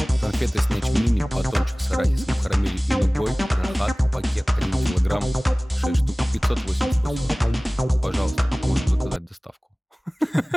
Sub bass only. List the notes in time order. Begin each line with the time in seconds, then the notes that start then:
0.33 C2
0.82 C2
1.31 G1
1.80 C2
2.29 C2
2.77 C2
3.26 G1
3.75 C2
4.24 C2
4.72 C2
5.21 G1
5.70 C2
6.19 C2
6.68 C2
7.16 G1
7.65 G1
8.14 C2
8.63 C2
9.11 G1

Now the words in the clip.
Конфеты Snatch Mini, батончик с арахисом, карамелью и нугой, рахат, пакет 1 килограмм, 6 штук, 588 рублей. Пожалуйста, можем заказать доставку.